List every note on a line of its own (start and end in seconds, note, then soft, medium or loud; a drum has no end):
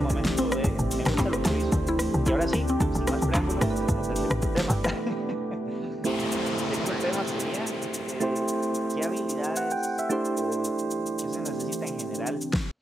0.00 0.38 C2 medium
0.00 6.01 E3 medium
0.00 1.15 A3 medium
0.00 1.41 A3 medium
0.00 1.15 C4 medium
0.00 3.57 C4 medium
0.00 0.39 D4 loud
0.00 1.15 E4 medium
0.00 1.16 G4 medium
0.00 1.41 G4 loud
0.00 1.16 D5 medium
0.10 kick medium
0.10 shaker medium
0.25 snare medium
0.25 shaker medium
0.37 0.61 A1 loud
0.37 1.15 C4 medium
0.37 open hi-hat medium
0.37 shaker medium
0.52 cross-stick loud
0.52 shaker medium
0.64 0.77 G1 medium
0.64 kick loud
0.64 shaker medium
0.79 1.02 A1 medium
0.79 shaker medium
0.91 open hi-hat medium
0.91 shaker loud
1.06 1.17 A1 medium
1.06 cross-stick loud
1.06 snare medium
1.06 shaker medium
1.14 1.19 D4 medium
1.18 1.42 G1 medium
1.18 1.43 A3 medium
1.18 1.45 C4 soft
1.18 1.47 C4 loud
1.18 1.45 E4 soft
1.18 1.45 G4 soft
1.18 1.46 C5 medium
1.18 kick medium
1.18 clap medium
1.18 shaker medium
1.33 cross-stick medium
1.33 shaker medium
1.44 1.69 D2 loud
1.44 2.77 A3 medium
1.44 1.89 A3 medium
1.44 2.78 D4 medium
1.44 3.59 D4 medium
1.44 2.78 E4 medium
1.44 6.01 G4 medium
1.44 2.78 G4 medium
1.44 2.79 C5 medium
1.44 snare medium
1.44 open hi-hat medium
1.44 shaker loud
1.60 shaker medium
1.72 2.09 D2 loud
1.72 kick loud
1.72 shaker medium
1.87 2.24 E4 loud
1.87 shaker soft
1.99 cross-stick medium
1.99 open hi-hat medium
1.99 shaker loud
2.14 2.48 C2 medium
2.14 shaker soft
2.26 2.70 E4 loud
2.26 kick medium
2.26 shaker medium
2.41 shaker medium
2.53 2.77 D2 loud
2.53 cross-stick medium
2.53 open hi-hat medium
2.53 shaker loud
2.68 2.81 C4 medium
2.68 shaker medium
2.80 2.93 D2 loud
2.80 3.59 A3 soft
2.80 3.60 D4 soft
2.80 3.06 D4 medium
2.80 3.61 E4 soft
2.80 3.62 G4 soft
2.80 3.62 A4 medium
2.80 kick loud
2.80 shaker medium
2.95 3.19 C2 medium
2.95 shaker medium
3.07 3.33 C4 medium
3.07 cross-stick medium
3.07 open hi-hat medium
3.07 shaker loud
3.22 3.33 C2 medium
3.22 shaker medium
3.34 3.58 D2 loud
3.34 3.48 D4 medium
3.34 kick medium
3.34 clap medium
3.34 shaker medium
3.50 shaker medium
3.61 3.85 G1 loud
3.61 5.73 A3 medium
3.61 6.02 A3 medium
3.61 5.74 A3 medium
3.61 6.02 B3 medium
3.61 5.74 D4 medium
3.61 5.74 E4 medium
3.61 5.74 G4 medium
3.61 3.70 A#4 medium
3.61 cross-stick loud
3.61 open hi-hat medium
3.61 shaker loud
3.70 5.78 B4 medium
3.76 shaker medium
3.88 4.25 G1 loud
3.88 kick loud
3.88 shaker medium
4.04 shaker soft
4.16 open hi-hat medium
4.16 shaker loud
4.30 4.64 A1 medium
4.30 cross-stick loud
4.30 shaker soft
4.42 kick medium
4.42 shaker medium
4.57 snare medium
4.57 shaker medium
4.70 4.93 G1 loud
4.70 open hi-hat medium
4.70 shaker medium
4.84 cross-stick loud
4.84 shaker medium
6.04 8.16 A3 medium
6.04 8.17 C4 medium
6.04 8.17 E4 medium
6.04 8.18 G4 medium
6.04 8.18 C5 medium
6.04 downlifter medium
6.04 shaker medium
6.20 shaker soft
6.32 shaker medium
6.46 shaker soft
6.58 shaker medium
6.74 shaker medium
6.86 shaker medium
7.00 shaker medium
7.13 shaker medium
7.28 shaker medium
7.40 shaker medium
7.54 shaker medium
7.67 shaker medium
7.82 shaker soft
7.94 shaker medium
8.09 shaker soft
8.20 10.06 A3 medium
8.20 10.06 C4 medium
8.20 10.07 E4 medium
8.20 10.07 G4 medium
8.20 10.07 C5 medium
8.20 shaker medium
8.36 shaker soft
8.48 shaker medium
8.63 shaker soft
8.75 shaker medium
8.90 shaker medium
9.02 shaker medium
9.17 shaker medium
9.29 shaker medium
9.44 shaker medium
9.56 9.71 F#5 medium
9.56 shaker loud
9.71 9.97 G5 medium
9.71 shaker medium
9.83 shaker medium
9.98 10.24 E5 medium
9.98 shaker medium
10.09 12.22 A3 medium
10.09 12.22 D4 medium
10.09 12.23 E4 medium
10.09 12.23 G4 medium
10.09 12.23 C5 medium
10.09 shaker medium
10.25 shaker soft
10.37 12.51 E3 medium
10.37 12.24 C4 medium
10.37 12.24 D4 medium
10.37 12.51 G4 medium
10.37 shaker medium
10.52 shaker soft
10.64 shaker medium
10.79 shaker soft
10.91 shaker medium
11.06 shaker medium
11.19 shaker medium
11.33 shaker soft
11.46 shaker medium
11.60 shaker medium
11.72 shaker loud
11.87 shaker medium
11.99 shaker medium
12.15 shaker medium
12.27 shaker medium
12.41 shaker medium
12.53 kick loud
12.53 snare medium